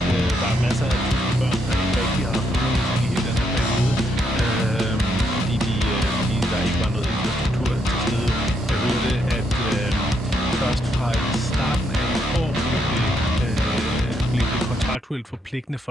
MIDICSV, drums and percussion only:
0, 0, Header, 1, 2, 480
1, 0, Start_track
1, 0, Tempo, 408719
1, 355, Time_signature, 4, 2, 24, 8
1, 17560, End_track
2, 0, Start_track
2, 0, Title_t, "Drums"
2, 118, Note_on_c, 9, 45, 86
2, 228, Note_on_c, 9, 43, 93
2, 235, Note_off_c, 9, 45, 0
2, 345, Note_on_c, 9, 49, 102
2, 346, Note_off_c, 9, 43, 0
2, 352, Note_on_c, 9, 36, 108
2, 462, Note_off_c, 9, 49, 0
2, 469, Note_off_c, 9, 36, 0
2, 589, Note_on_c, 9, 46, 58
2, 707, Note_off_c, 9, 46, 0
2, 827, Note_on_c, 9, 46, 71
2, 830, Note_on_c, 9, 38, 95
2, 944, Note_off_c, 9, 46, 0
2, 948, Note_off_c, 9, 38, 0
2, 1071, Note_on_c, 9, 36, 96
2, 1071, Note_on_c, 9, 46, 51
2, 1188, Note_off_c, 9, 36, 0
2, 1189, Note_off_c, 9, 46, 0
2, 1299, Note_on_c, 9, 46, 73
2, 1308, Note_on_c, 9, 36, 96
2, 1417, Note_off_c, 9, 46, 0
2, 1426, Note_off_c, 9, 36, 0
2, 1547, Note_on_c, 9, 46, 61
2, 1665, Note_off_c, 9, 46, 0
2, 1800, Note_on_c, 9, 46, 88
2, 1803, Note_on_c, 9, 38, 127
2, 1917, Note_off_c, 9, 46, 0
2, 1921, Note_off_c, 9, 38, 0
2, 2032, Note_on_c, 9, 36, 94
2, 2032, Note_on_c, 9, 46, 53
2, 2149, Note_off_c, 9, 36, 0
2, 2149, Note_off_c, 9, 46, 0
2, 2274, Note_on_c, 9, 36, 109
2, 2279, Note_on_c, 9, 46, 96
2, 2391, Note_off_c, 9, 36, 0
2, 2396, Note_off_c, 9, 46, 0
2, 2521, Note_on_c, 9, 46, 58
2, 2639, Note_off_c, 9, 46, 0
2, 2757, Note_on_c, 9, 46, 65
2, 2761, Note_on_c, 9, 38, 89
2, 2874, Note_off_c, 9, 46, 0
2, 2878, Note_off_c, 9, 38, 0
2, 2991, Note_on_c, 9, 36, 101
2, 2993, Note_on_c, 9, 46, 57
2, 3108, Note_off_c, 9, 36, 0
2, 3111, Note_off_c, 9, 46, 0
2, 3232, Note_on_c, 9, 36, 98
2, 3240, Note_on_c, 9, 46, 84
2, 3350, Note_off_c, 9, 36, 0
2, 3357, Note_off_c, 9, 46, 0
2, 3477, Note_on_c, 9, 46, 63
2, 3594, Note_off_c, 9, 46, 0
2, 3724, Note_on_c, 9, 46, 84
2, 3727, Note_on_c, 9, 38, 122
2, 3841, Note_off_c, 9, 46, 0
2, 3845, Note_off_c, 9, 38, 0
2, 3959, Note_on_c, 9, 36, 103
2, 3968, Note_on_c, 9, 46, 56
2, 4077, Note_off_c, 9, 36, 0
2, 4085, Note_off_c, 9, 46, 0
2, 4197, Note_on_c, 9, 36, 103
2, 4203, Note_on_c, 9, 57, 110
2, 4315, Note_off_c, 9, 36, 0
2, 4320, Note_off_c, 9, 57, 0
2, 4441, Note_on_c, 9, 46, 56
2, 4559, Note_off_c, 9, 46, 0
2, 4686, Note_on_c, 9, 46, 65
2, 4689, Note_on_c, 9, 38, 94
2, 4803, Note_off_c, 9, 46, 0
2, 4806, Note_off_c, 9, 38, 0
2, 4920, Note_on_c, 9, 36, 98
2, 4932, Note_on_c, 9, 46, 53
2, 5037, Note_off_c, 9, 36, 0
2, 5049, Note_off_c, 9, 46, 0
2, 5157, Note_on_c, 9, 36, 93
2, 5160, Note_on_c, 9, 46, 74
2, 5275, Note_off_c, 9, 36, 0
2, 5278, Note_off_c, 9, 46, 0
2, 5398, Note_on_c, 9, 46, 58
2, 5516, Note_off_c, 9, 46, 0
2, 5633, Note_on_c, 9, 46, 89
2, 5636, Note_on_c, 9, 38, 124
2, 5750, Note_off_c, 9, 46, 0
2, 5754, Note_off_c, 9, 38, 0
2, 5868, Note_on_c, 9, 46, 61
2, 5873, Note_on_c, 9, 36, 100
2, 5986, Note_off_c, 9, 46, 0
2, 5991, Note_off_c, 9, 36, 0
2, 6094, Note_on_c, 9, 46, 87
2, 6109, Note_on_c, 9, 36, 108
2, 6211, Note_off_c, 9, 46, 0
2, 6227, Note_off_c, 9, 36, 0
2, 6342, Note_on_c, 9, 46, 57
2, 6460, Note_off_c, 9, 46, 0
2, 6586, Note_on_c, 9, 46, 70
2, 6589, Note_on_c, 9, 38, 96
2, 6703, Note_off_c, 9, 46, 0
2, 6707, Note_off_c, 9, 38, 0
2, 6828, Note_on_c, 9, 46, 54
2, 6831, Note_on_c, 9, 36, 94
2, 6945, Note_off_c, 9, 46, 0
2, 6949, Note_off_c, 9, 36, 0
2, 7067, Note_on_c, 9, 46, 87
2, 7072, Note_on_c, 9, 36, 101
2, 7184, Note_off_c, 9, 46, 0
2, 7189, Note_off_c, 9, 36, 0
2, 7315, Note_on_c, 9, 46, 63
2, 7433, Note_off_c, 9, 46, 0
2, 7542, Note_on_c, 9, 46, 90
2, 7545, Note_on_c, 9, 38, 123
2, 7659, Note_off_c, 9, 46, 0
2, 7663, Note_off_c, 9, 38, 0
2, 7806, Note_on_c, 9, 38, 58
2, 7913, Note_on_c, 9, 43, 85
2, 7924, Note_off_c, 9, 38, 0
2, 8027, Note_on_c, 9, 46, 53
2, 8029, Note_on_c, 9, 36, 90
2, 8030, Note_off_c, 9, 43, 0
2, 8145, Note_off_c, 9, 46, 0
2, 8147, Note_off_c, 9, 36, 0
2, 8271, Note_on_c, 9, 36, 104
2, 8388, Note_off_c, 9, 36, 0
2, 8505, Note_on_c, 9, 46, 49
2, 8508, Note_on_c, 9, 38, 85
2, 8622, Note_off_c, 9, 46, 0
2, 8626, Note_off_c, 9, 38, 0
2, 8753, Note_on_c, 9, 36, 81
2, 8871, Note_off_c, 9, 36, 0
2, 8995, Note_on_c, 9, 36, 82
2, 8998, Note_on_c, 9, 46, 49
2, 9113, Note_off_c, 9, 36, 0
2, 9116, Note_off_c, 9, 46, 0
2, 9239, Note_on_c, 9, 36, 96
2, 9356, Note_off_c, 9, 36, 0
2, 9476, Note_on_c, 9, 46, 64
2, 9480, Note_on_c, 9, 38, 121
2, 9594, Note_off_c, 9, 46, 0
2, 9597, Note_off_c, 9, 38, 0
2, 9720, Note_on_c, 9, 36, 93
2, 9837, Note_off_c, 9, 36, 0
2, 9963, Note_on_c, 9, 36, 93
2, 9969, Note_on_c, 9, 46, 67
2, 10080, Note_off_c, 9, 36, 0
2, 10086, Note_off_c, 9, 46, 0
2, 10203, Note_on_c, 9, 36, 92
2, 10320, Note_off_c, 9, 36, 0
2, 10443, Note_on_c, 9, 46, 50
2, 10447, Note_on_c, 9, 38, 93
2, 10561, Note_off_c, 9, 46, 0
2, 10564, Note_off_c, 9, 38, 0
2, 10686, Note_on_c, 9, 36, 84
2, 10804, Note_off_c, 9, 36, 0
2, 10929, Note_on_c, 9, 36, 86
2, 10939, Note_on_c, 9, 46, 51
2, 11046, Note_off_c, 9, 36, 0
2, 11056, Note_off_c, 9, 46, 0
2, 11171, Note_on_c, 9, 36, 102
2, 11288, Note_off_c, 9, 36, 0
2, 11412, Note_on_c, 9, 46, 62
2, 11415, Note_on_c, 9, 38, 122
2, 11529, Note_off_c, 9, 46, 0
2, 11533, Note_off_c, 9, 38, 0
2, 11645, Note_on_c, 9, 36, 90
2, 11763, Note_off_c, 9, 36, 0
2, 11885, Note_on_c, 9, 36, 103
2, 11885, Note_on_c, 9, 46, 54
2, 12002, Note_off_c, 9, 36, 0
2, 12002, Note_off_c, 9, 46, 0
2, 12126, Note_on_c, 9, 36, 95
2, 12243, Note_off_c, 9, 36, 0
2, 12362, Note_on_c, 9, 46, 42
2, 12366, Note_on_c, 9, 38, 94
2, 12480, Note_off_c, 9, 46, 0
2, 12483, Note_off_c, 9, 38, 0
2, 12603, Note_on_c, 9, 36, 84
2, 12721, Note_off_c, 9, 36, 0
2, 12729, Note_on_c, 9, 38, 27
2, 12843, Note_on_c, 9, 36, 79
2, 12846, Note_off_c, 9, 38, 0
2, 12853, Note_on_c, 9, 46, 54
2, 12960, Note_off_c, 9, 36, 0
2, 12970, Note_off_c, 9, 46, 0
2, 13082, Note_on_c, 9, 36, 104
2, 13200, Note_off_c, 9, 36, 0
2, 13316, Note_on_c, 9, 46, 56
2, 13320, Note_on_c, 9, 38, 116
2, 13434, Note_off_c, 9, 46, 0
2, 13437, Note_off_c, 9, 38, 0
2, 13555, Note_on_c, 9, 36, 101
2, 13672, Note_off_c, 9, 36, 0
2, 13792, Note_on_c, 9, 36, 89
2, 13793, Note_on_c, 9, 46, 56
2, 13910, Note_off_c, 9, 36, 0
2, 13911, Note_off_c, 9, 46, 0
2, 14031, Note_on_c, 9, 36, 91
2, 14148, Note_off_c, 9, 36, 0
2, 14268, Note_on_c, 9, 46, 48
2, 14271, Note_on_c, 9, 38, 86
2, 14385, Note_off_c, 9, 46, 0
2, 14389, Note_off_c, 9, 38, 0
2, 14512, Note_on_c, 9, 36, 87
2, 14629, Note_off_c, 9, 36, 0
2, 14764, Note_on_c, 9, 38, 55
2, 14881, Note_off_c, 9, 38, 0
2, 14995, Note_on_c, 9, 48, 69
2, 15113, Note_off_c, 9, 48, 0
2, 15229, Note_on_c, 9, 47, 87
2, 15347, Note_off_c, 9, 47, 0
2, 15354, Note_on_c, 9, 45, 81
2, 15466, Note_on_c, 9, 43, 88
2, 15472, Note_off_c, 9, 45, 0
2, 15583, Note_off_c, 9, 43, 0
2, 15590, Note_on_c, 9, 43, 81
2, 15707, Note_off_c, 9, 43, 0
2, 15709, Note_on_c, 9, 36, 103
2, 15709, Note_on_c, 9, 46, 61
2, 15826, Note_off_c, 9, 36, 0
2, 15827, Note_off_c, 9, 46, 0
2, 15950, Note_on_c, 9, 36, 109
2, 16068, Note_off_c, 9, 36, 0
2, 16180, Note_on_c, 9, 46, 44
2, 16183, Note_on_c, 9, 38, 100
2, 16297, Note_off_c, 9, 46, 0
2, 16301, Note_off_c, 9, 38, 0
2, 16432, Note_on_c, 9, 36, 74
2, 16549, Note_off_c, 9, 36, 0
2, 16566, Note_on_c, 9, 38, 28
2, 16677, Note_on_c, 9, 36, 88
2, 16683, Note_on_c, 9, 46, 49
2, 16684, Note_off_c, 9, 38, 0
2, 16794, Note_off_c, 9, 36, 0
2, 16801, Note_off_c, 9, 46, 0
2, 16916, Note_on_c, 9, 36, 92
2, 17033, Note_off_c, 9, 36, 0
2, 17157, Note_on_c, 9, 46, 57
2, 17160, Note_on_c, 9, 38, 109
2, 17274, Note_off_c, 9, 46, 0
2, 17278, Note_off_c, 9, 38, 0
2, 17400, Note_on_c, 9, 36, 100
2, 17518, Note_off_c, 9, 36, 0
2, 17560, End_track
0, 0, End_of_file